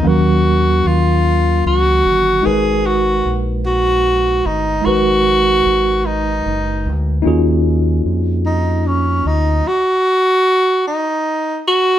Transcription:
<<
  \new Staff \with { instrumentName = "Tenor saxophone" } { \time 6/8 \key ees \minor \tempo 4. = 50 ges'4 f'4 ges'4 | aes'8 ges'8 r8 ges'4 ees'8 | ges'4. ees'4 r8 | r4. ees'8 des'8 ees'8 |
ges'4. ees'4 ges'8 | }
  \new Staff \with { instrumentName = "Tine electric piano" } { \time 6/8 \key ees \minor <ees ges bes des' bes' f''>2. | <aes ees' ges' bes' ces''>2. | <aes ees' ges' bes' ces''>2. | <bes des' ees' f' ges' aes'>2. |
r2. | }
  \new Staff \with { instrumentName = "Fingered electric bass" } { \clef bass \time 6/8 \key ees \minor ees,4 ees,4 des,8 g,,8 | aes,,4 bes,,4. g,,8 | aes,,4 aes,,4 ges,,8 d,8 | ees,4 f,4. d,8 |
r2. | }
>>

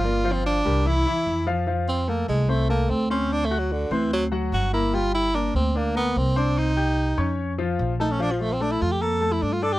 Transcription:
<<
  \new Staff \with { instrumentName = "Grand piano" } { \time 4/4 \key f \major \tempo 4 = 147 <bes bes' d''>8 <f f' f''>4 <g g' bes'>8 <e e' e''>8 <e e' e''>4 <f f' f''>8 | <f f' f''>4 <a a' a''>4 <c' c'' c'''>8 <a a' a''>4 <c' c'' c'''>8~ | <c' c'' c'''>8 <fis' fis'' fis'''>4 <c' c'' c'''>4 <fis fis' fis''>4 <bes bes' bes''>8 | <g g' g''>4 <bes bes' bes''>4 <d' d'' d'''>8 <bes bes' bes''>4 <c' c'' c'''>8~ |
<c' c'' c'''>8 <g' g'' g'''>4 <des' des'' des'''>4 <f f' f''>4 <a a' a''>8 | <f f' f''>4 <a a' a''>4 <bes bes' bes''>8 <a a' a''>4 <d' d'' d'''>8 | }
  \new Staff \with { instrumentName = "Tenor saxophone" } { \time 4/4 \key f \major \tuplet 3/2 { f'4 c'8 } d'4 e'4. r8 | r8 c'8 bes8 aes8 a8 bes8 c'8 des'8 | \tuplet 3/2 { d'8 a8 fis8 } d8 e8 fis8 r8 fis'8 e'8 | f'8 e'8 d'8 c'8 bes8 b8 c'8 d'8 |
ees'2 r4. ees'16 cis'16 | d'16 f16 a16 c'16 d'16 e'16 f'16 g'16 a'8. e'16 d'16 f'16 a'16 g'16 | }
  \new Staff \with { instrumentName = "Upright bass" } { \clef bass \time 4/4 \key f \major g,,4. c,4 e,8 f,4~ | f,4. c,4. d,4~ | d,4. d,4. g,,4~ | g,,4. d,4. c,4~ |
c,4. f,4. bes,,4~ | bes,,4. f,4. g,4 | }
>>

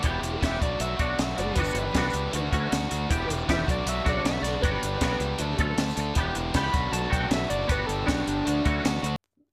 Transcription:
<<
  \new Staff \with { instrumentName = "Analog synth lead" } { \time 4/4 \key g \lydian \tempo 4 = 157 r4 e''8 d''8 e''8 d''8 e''8 d''8 | b'2. r4 | r4 e''8 d''8 e''8 d''8 e''8 d''8 | b'2. r4 |
r4 b''4 a''8 g''8 e''8 d''8 | b'8 a'8 d'2. | }
  \new Staff \with { instrumentName = "Clean electric guitar" } { \time 4/4 \key g \lydian <e b d' g'>8 r8 <e b d' g'>8 r4 <a d' fis'>8 r4 | <b d' fis'>8 r8 <b d' fis'>8 r4 <fis a cis' fis'>8 r4 | <e b d' g'>8 r8 <e b d' g'>8 r4 <a d' fis'>8 r4 | <fis b d' fis'>8 r8 <fis b d' fis'>8 r4 <fis a cis' a'>8 r4 |
<b d' g'>8 r8 <b d' g'>8 r4 <a d' fis'>8 r4 | <b d' fis'>8 r8 <b d' fis'>8 r4 <fis a cis' fis'>8 r4 | }
  \new Staff \with { instrumentName = "Overdriven electric guitar" } { \time 4/4 \key g \lydian <e b e' g'>4 <e b e' g'>8 <fis b d' fis'>8 <fis b d' fis'>8 <b d' fis'>4 <b d' fis'>8 | <b d' g'>4 <b d' g'>8 <d' g'>8 <a d' fis'>8 <d' fis'>4 <d' fis'>8 | <e b e' g'>4 <e b e' g'>8 <fis b d' fis'>8 <fis b d' fis'>8 <b d' fis'>4 <b d' fis'>8 | <b d' g'>4 <b d' g'>8 <d' g'>8 <fis a d' a'>8 <a d' a'>4 <a d' a'>8 |
<e b e' g'>4 <e b e' g'>8 <fis b d' fis'>8 <fis b d' fis'>8 <b d' fis'>4 <b d' fis'>8 | <b d' g'>4 <b d' g'>8 <d' g'>8 <a d' fis'>8 <d' fis'>4 <d' fis'>8 | }
  \new Staff \with { instrumentName = "Fingered electric bass" } { \clef bass \time 4/4 \key g \lydian e,,8 e,,8 e,,8 b,,8 b,,8 b,,8 b,,8 fis,,8 | g,,8 g,,8 b,,8 cis,8 d,8 d,8 d,8 d,8 | e,,8 e,,8 e,,8 b,,8 b,,8 b,,8 b,,8 b,,8 | g,,8 g,,8 b,,8 cis,8 d,8 d,8 d,8 d,8 |
e,,8 e,,8 cis,8 b,,8 b,,8 b,,8 b,,8 fis,,8 | g,,8 g,,8 b,,8 g,,8 d,8 d,8 d,8 d,8 | }
  \new DrumStaff \with { instrumentName = "Drums" } \drummode { \time 4/4 <hh bd>8 hh8 <hh bd sn>8 <hh bd>8 hh8 <hh bd>8 <hh sn>8 hh8 | <hh bd>8 hh8 <hh bd sn>8 hh8 hh8 <hh bd>8 <hh sn>8 hh8 | <hh bd>8 hh8 <hh bd sn>8 <hh bd>8 hh8 <hh bd>8 <hh sn>8 <hh sn>8 | <hh bd>8 hh8 <hh bd sn>8 hh8 hh8 <hh bd>8 <hh sn>8 hh8 |
<hh bd>8 hh8 <hh bd sn>8 <hh bd>8 hh8 <hh bd>8 <hh sn>8 hh8 | <hh bd>8 hh8 <hh bd sn>8 hh8 hh8 <hh bd>8 <hh sn>8 hh8 | }
>>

